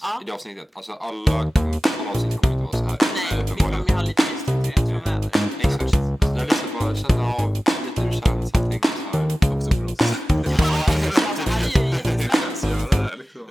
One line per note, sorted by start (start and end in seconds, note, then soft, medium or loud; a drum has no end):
1.27 1.49 D#2 loud
1.27 kick loud
1.27 closed hi-hat medium
1.56 1.78 D#2 loud
1.56 kick medium
1.56 closed hi-hat medium
1.73 closed hi-hat soft
1.84 snare loud
1.84 clap medium
2.14 2.36 A#1 medium
2.14 closed hi-hat medium
2.31 closed hi-hat medium
2.43 2.65 C2 medium
2.43 kick loud
2.43 closed hi-hat medium
2.73 2.95 A#1 medium
2.73 closed hi-hat medium
2.89 closed hi-hat medium
3.01 snare loud
3.01 clap medium
3.30 3.53 G#1 medium
3.30 closed hi-hat medium
3.47 closed hi-hat medium
3.60 3.82 G#1 loud
3.60 kick loud
3.60 closed hi-hat medium
3.89 4.11 G#1 loud
3.89 kick medium
3.89 closed hi-hat medium
4.06 closed hi-hat soft
4.18 snare loud
4.18 clap medium
4.48 4.69 C2 medium
4.48 closed hi-hat medium
4.64 closed hi-hat medium
4.77 4.99 A#1 medium
4.77 kick medium
4.77 closed hi-hat medium
5.06 5.28 G#1 medium
5.06 closed hi-hat medium
5.22 closed hi-hat medium
5.34 5.47 G#2 loud
5.34 snare loud
5.34 clap medium
5.51 closed hi-hat soft
5.64 5.76 C#2 loud
5.64 kick medium
5.64 closed hi-hat medium
5.80 5.90 C2 medium
5.80 closed hi-hat medium
5.93 6.15 C#2 loud
5.93 kick loud
5.93 closed hi-hat medium
6.22 6.44 C#2 loud
6.22 kick medium
6.22 closed hi-hat medium
6.39 closed hi-hat soft
6.51 snare loud
6.51 clap medium
6.67 closed hi-hat soft
6.80 7.02 G#1 medium
6.80 closed hi-hat medium
6.97 closed hi-hat medium
7.09 7.31 A#1 loud
7.09 kick loud
7.09 closed hi-hat medium
7.38 7.60 G#1 medium
7.38 closed hi-hat medium
7.55 closed hi-hat soft
7.67 snare loud
7.67 clap medium
7.84 closed hi-hat soft
7.96 8.19 A#1 medium
7.96 closed hi-hat medium
8.13 closed hi-hat medium
8.25 8.48 A#1 loud
8.25 kick loud
8.25 closed hi-hat medium
8.42 closed hi-hat soft
8.55 8.77 A#1 loud
8.55 kick medium
8.55 closed hi-hat medium
8.72 closed hi-hat medium
8.84 snare loud
8.84 clap medium
9.00 closed hi-hat soft
9.13 9.36 D#2 medium
9.13 closed hi-hat medium
9.30 closed hi-hat medium
9.42 9.73 C#2 medium
9.42 kick loud
9.42 closed hi-hat medium
9.71 9.93 A#1 medium
9.71 kick medium
9.71 closed hi-hat medium
9.88 closed hi-hat medium
10.00 10.13 A#2 loud
10.00 snare medium
10.00 clap medium
10.17 closed hi-hat soft
10.29 10.42 D#2 loud
10.29 kick medium
10.29 closed hi-hat medium
10.46 10.56 D2 medium
10.46 closed hi-hat medium
10.59 10.81 D#2 loud
10.59 kick loud
10.59 crash medium
10.88 11.10 D#2 medium
10.88 kick medium
10.88 closed hi-hat medium
11.05 closed hi-hat medium
11.17 snare loud
11.17 clap medium
11.33 closed hi-hat soft
11.46 11.68 A#1 medium
11.46 closed hi-hat medium
11.63 closed hi-hat medium
11.76 11.98 C2 medium
11.76 kick loud
11.76 closed hi-hat medium
12.05 12.27 A#1 medium
12.05 closed hi-hat medium
12.21 closed hi-hat medium
12.33 snare loud
12.33 clap medium
12.50 closed hi-hat soft
12.63 12.85 G#1 loud
12.63 open hi-hat medium
12.79 closed hi-hat soft
12.92 13.10 G#1 loud
12.92 kick loud
12.92 closed hi-hat loud